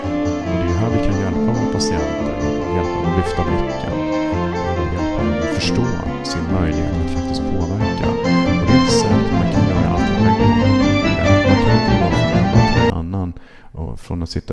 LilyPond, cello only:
\new Staff \with { instrumentName = "Cello" } { \time 3/4 \key d \minor \tempo 4 = 140 d'4 e'8 f'16 e'16 d'8 c'16 bes16 | a8 c'8 a8 e'8 d'8 r8 | \key f \major f'4 g'8 a'16 g'16 f'8 e'8 | ees'4 f'8 a'16 g'16 f'8 ees'8 |
f'8 e'16 d'16 c'8 bes8 ces'8 des'16 bes16 | d'4 c'4. r8 | a8 bes8 c'8 d'8 c'8 bes16 a16 | g8 f16 e16 d8 e16 f16 g8 a8 |
bes8 c'8 d'8 e'8 d'8 c'16 bes16 | a8 g16 f16 e8 f16 g16 a8 bes8 | }